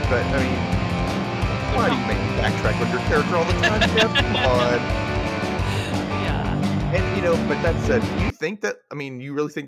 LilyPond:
<<
  \new Staff \with { instrumentName = "Distorted electric guitar" } { \clef bass \time 4/4 \key d \minor \tempo 4 = 173 <f, c f a c'>4. <f, c f a c'>2~ <f, c f a c'>8 | <c g c' e'>4. <c g c' e'>2 <bes, d f bes d'>8~ | <bes, d f bes d'>4 <bes, d f bes d'>2~ <bes, d f bes d'>8 r8 | <d f a d'>4. <d f a d'>2~ <d f a d'>8 |
<g, d g>8 <g, d>8 <g, d>8 <g, d g>8 <g, d>8 <g, d>8 <g, d>8 <g, d>8 | <d a d'>8 <d a>8 <d a>8 <d a d'>8 <d a>8 <d a>8 <d a>8 <f a c'>8 | }
  \new Staff \with { instrumentName = "Distorted electric guitar" } { \clef bass \time 4/4 \key d \minor <f, c f>4. <f, c f>4. <f, c f>4 | <c g c'>4. <c g c'>4. <c g c'>8 <bes, f bes>8~ | <bes, f bes>4 <bes, f bes>4. <bes, f bes>4 r8 | <d a d'>4. <d a d'>4. <d a d'>4 |
<g, d g>4. <g, d g>2~ <g, d g>8 | <d a d'>4. <d a d'>2 <f, c f>8 | }
  \new Staff \with { instrumentName = "Distorted electric guitar" } { \clef bass \time 4/4 \key d \minor <f, c f>2 <f, c f>2 | <c g c'>2 <c g c'>4. <bes, f bes>8~ | <bes, f bes>4. <bes, f bes>2 r8 | <d a d'>2 <d a d'>2 |
<g, d g>8 <g, d>8 <g, d>8 <g, d g>8 <g, d>8 <g, d>8 <g, d>8 <g, d>8 | <d a d'>8 <d a>8 <d a>8 <d a d'>8 <d a>8 <d a>8 <d a>8 <f, c f>8 | }
  \new Staff \with { instrumentName = "Picked electric bass" } { \clef bass \time 4/4 \key d \minor f,,8 f,,8 f,,4 c,8 f,,8 c,8 bes,,8 | c,8 c,8 c,4 g,8 c,8 a,,8 bes,,8 | bes,,8 bes,,8 bes,,4 f,8 bes,,8 f,8 bes,,8 | d,8 d,8 d,4 a,8 d,8 a,8 d,8 |
g,,4 g,,8 g,,8 g,,8 g,,8 g,,8 g,,8 | d,4 d,8 d,8 d,8 d,8 d,8 f,,8 | }
  \new DrumStaff \with { instrumentName = "Drums" } \drummode { \time 4/4 <cymc bd>8 cymc16 bd16 <cymc sn>8 cymc8 <cymc bd>8 cymc16 bd16 <cymc sn>8 cymc8 | <cymc bd>8 cymc16 bd16 <cymc sn>8 cymc8 <cymc bd>8 cymc16 bd16 <cymc sn>8 <cymc bd>8 | cymc8 cymc16 bd16 <cymc sn>8 cymc8 <cymc bd>8 cymc16 bd16 <cymc sn>8 cymc8 | <cymc bd>8 cymc16 bd16 <cymc sn>8 cymc8 <cymc bd>8 cymc16 bd16 sn8 sn8 |
<cymc bd>8 cymc8 <cymc sn>8 cymc8 <cymc bd>8 <cymc bd>8 <cymc sn>8 <cymc bd>8 | <cymc bd>8 cymc8 <cymc sn>8 cymc8 <cymc bd>8 <cymc bd>8 <cymc sn>8 <cymc bd>8 | }
>>